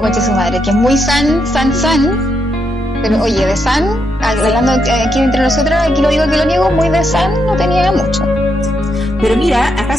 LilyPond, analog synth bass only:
\new Staff \with { instrumentName = "Analog synth bass" } { \clef bass \time 4/4 \key aes \mixolydian \tempo 4 = 72 ges,,4. ges,,8 ges,,2 | aes,,4. aes,,8 aes,,4. ges,,8 | aes,,4. aes,,8 aes,,2 | }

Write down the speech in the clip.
conche su madre, que es muy san, san, san. Pero oye, de san, hablando aquí entre nosotros, aquí lo digo que lo niego, muy de san no tenía mucho. Pero mira, acá